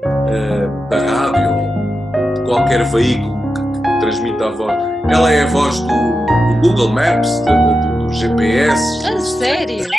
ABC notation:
X:1
M:6/8
L:1/8
Q:3/8=49
K:Db
V:1 name="Grand piano"
d2 e f2 e | f3 a2 f | g2 a b2 f | g3 b2 z |]
V:2 name="Grand piano"
D,, A, [DF] A,,, A, [CG] | D,, A,, D F A F | E,, G, [B,E] B,,, A, [B,=D] | E,, B,, B, E G E |]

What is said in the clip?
uh, da rádio, ou de qualquer veículo que, que transmita a voz. Ela é a voz do, do Google Maps, do, do, do GPS. Ah, sério?